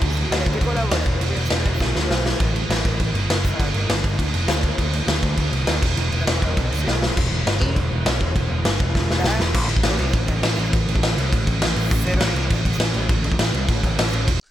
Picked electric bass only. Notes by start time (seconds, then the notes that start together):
0.02 D2
0.31 D2
0.47 D2
0.62 D2
0.76 C2
0.91 D#2
1.06 E1
1.21 E1
1.36 E1
1.51 E1
1.66 E1
1.80 B1
1.95 D2
2.10 B1
2.40 A1
2.70 A1
2.85 A1
3.00 A1
3.14 G1
3.30 F#1
3.60 G1
3.75 G1
3.89 G1
4.04 G1
4.19 D2
4.34 F1
4.48 D2
4.78 D2
5.08 D2
5.23 D2
5.38 D2
5.52 C2
5.68 D2
5.83 E1
5.98 E1
6.13 E1
6.28 E1
6.42 E1
6.57 B1
6.73 D2
6.87 B1
7.17 E1
7.32 E1
7.47 G1
7.62 E1
7.76 E1
7.91 E1
8.06 B1
8.21 E1
8.36 E1
8.50 E1
8.65 G1
8.80 E1
8.95 E1
9.10 E1
9.24 B1
9.40 E1
9.54 A1
9.70 A1
9.84 A1
10.00 C2
10.14 A1
10.28 A1
10.44 A1
10.58 A1
10.73 A1
10.88 A1
11.03 A1
11.18 C2
11.32 A1
11.47 A1
11.61 A1
11.76 A1
11.91 A1
12.06 A1
12.21 A1
12.35 C2
12.51 A1
12.65 A1
12.79 A1
12.94 A1
13.09 A1
13.24 A1
13.39 A1
13.54 C2
13.69 A1
13.83 A1
13.98 A1
14.13 A1
14.28 E1